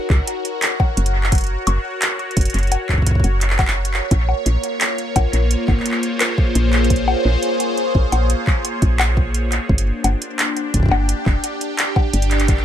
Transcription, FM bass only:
0, 0, Header, 1, 2, 480
1, 0, Start_track
1, 0, Tempo, 697674
1, 909, Time_signature, 4, 2, 24, 8
1, 8699, End_track
2, 0, Start_track
2, 0, Title_t, "FM bass"
2, 0, Program_c, 0, 39
2, 69, Note_on_c, 0, 37, 97
2, 145, Note_off_c, 0, 37, 0
2, 668, Note_on_c, 0, 30, 99
2, 1079, Note_off_c, 0, 30, 0
2, 1149, Note_on_c, 0, 30, 104
2, 1225, Note_off_c, 0, 30, 0
2, 1629, Note_on_c, 0, 30, 85
2, 1705, Note_off_c, 0, 30, 0
2, 1749, Note_on_c, 0, 30, 85
2, 1901, Note_off_c, 0, 30, 0
2, 2229, Note_on_c, 0, 30, 96
2, 2759, Note_off_c, 0, 30, 0
2, 2829, Note_on_c, 0, 34, 109
2, 2981, Note_off_c, 0, 34, 0
2, 3069, Note_on_c, 0, 34, 107
2, 3145, Note_off_c, 0, 34, 0
2, 3549, Note_on_c, 0, 34, 85
2, 3625, Note_off_c, 0, 34, 0
2, 3669, Note_on_c, 0, 34, 85
2, 3821, Note_off_c, 0, 34, 0
2, 3909, Note_on_c, 0, 32, 96
2, 3985, Note_off_c, 0, 32, 0
2, 4509, Note_on_c, 0, 34, 103
2, 4919, Note_off_c, 0, 34, 0
2, 4989, Note_on_c, 0, 34, 111
2, 5065, Note_off_c, 0, 34, 0
2, 5469, Note_on_c, 0, 34, 83
2, 5545, Note_off_c, 0, 34, 0
2, 5589, Note_on_c, 0, 34, 88
2, 5741, Note_off_c, 0, 34, 0
2, 6069, Note_on_c, 0, 34, 91
2, 6599, Note_off_c, 0, 34, 0
2, 6669, Note_on_c, 0, 31, 102
2, 6821, Note_off_c, 0, 31, 0
2, 6908, Note_on_c, 0, 31, 108
2, 6985, Note_off_c, 0, 31, 0
2, 7389, Note_on_c, 0, 31, 88
2, 7465, Note_off_c, 0, 31, 0
2, 7509, Note_on_c, 0, 31, 84
2, 7661, Note_off_c, 0, 31, 0
2, 7749, Note_on_c, 0, 29, 96
2, 7825, Note_off_c, 0, 29, 0
2, 8349, Note_on_c, 0, 31, 100
2, 8699, Note_off_c, 0, 31, 0
2, 8699, End_track
0, 0, End_of_file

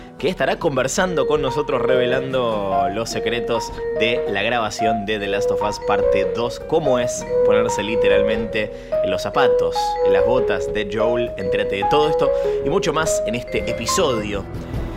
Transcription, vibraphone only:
0, 0, Header, 1, 2, 480
1, 0, Start_track
1, 0, Tempo, 413793
1, 992, Time_signature, 5, 2, 24, 8
1, 16518, End_track
2, 0, Start_track
2, 0, Title_t, "Vibraphone"
2, 0, Program_c, 0, 11
2, 1233, Note_on_c, 0, 70, 47
2, 1544, Note_off_c, 0, 70, 0
2, 1953, Note_on_c, 0, 70, 53
2, 2264, Note_off_c, 0, 70, 0
2, 3631, Note_on_c, 0, 70, 50
2, 3943, Note_off_c, 0, 70, 0
2, 4353, Note_on_c, 0, 70, 51
2, 4664, Note_off_c, 0, 70, 0
2, 6031, Note_on_c, 0, 71, 48
2, 6344, Note_off_c, 0, 71, 0
2, 6749, Note_on_c, 0, 71, 57
2, 7063, Note_off_c, 0, 71, 0
2, 8430, Note_on_c, 0, 71, 57
2, 8743, Note_off_c, 0, 71, 0
2, 9148, Note_on_c, 0, 71, 56
2, 9462, Note_off_c, 0, 71, 0
2, 10832, Note_on_c, 0, 71, 55
2, 11144, Note_off_c, 0, 71, 0
2, 11552, Note_on_c, 0, 71, 59
2, 11864, Note_off_c, 0, 71, 0
2, 13233, Note_on_c, 0, 71, 51
2, 13544, Note_off_c, 0, 71, 0
2, 13955, Note_on_c, 0, 71, 58
2, 14265, Note_off_c, 0, 71, 0
2, 15631, Note_on_c, 0, 72, 51
2, 15944, Note_off_c, 0, 72, 0
2, 16351, Note_on_c, 0, 72, 56
2, 16518, Note_off_c, 0, 72, 0
2, 16518, End_track
0, 0, End_of_file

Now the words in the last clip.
que estará conversando con nosotros revelando los secretos de la grabación de The Last of Us Parte 2, es ponerse literalmente en los zapatos, en las botas de Joel, entérate de todo esto y mucho más en este episodio.